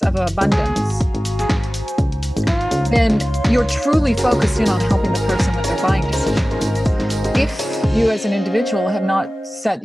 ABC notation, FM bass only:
X:1
M:4/4
L:1/16
Q:"Swing 16ths" 1/4=123
K:Db
V:1 name="FM bass" clef=bass
G,,,3 D,,3 A,,,3 A,,,3 A,,,3 z | D,,3 A,,,3 D,,3 D,,3 D,,3 z | G,,,3 D,,3 A,,,3 A,,,3 A,,,3 z | D,,3 A,,,3 A,,,3 A,,,3 A,, z3 |
D,,2 z12 z2 |]